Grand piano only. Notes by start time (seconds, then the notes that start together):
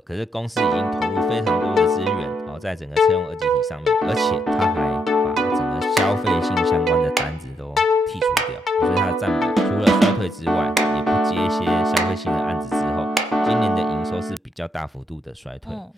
0.56 A3 D4 F#4
0.71 A3 D4 F#4
1.16 A3 D4 F#4
1.46 A3 D4 F#4
1.61 A3 D4 F#4
4.01 A3 D4 F#4
4.46 A3 D4 F#4
4.76 A3 D4 F#4
5.06 A3 D4 F#4
5.36 B3 D4 F#4
5.51 B3 D4 F#4
5.96 B3 D4 F#4
6.26 B3 D4 F#4
6.41 B3 D4 F#4
8.82 B3 D4 F#4
9.26 B3 D4 E4
9.56 B3 D4 E4
9.86 B3 D4 E4
10.46 A3 D4 F#4
10.76 A3 D4 F#4
11.06 A3 D4 F#4
11.36 A3 D4 A4
11.66 A3 D4 F#4
12.26 A3 D4 F#4
12.71 A3 D4 F#4
13.31 A3 D4 F#4
13.46 A3 D4 F#4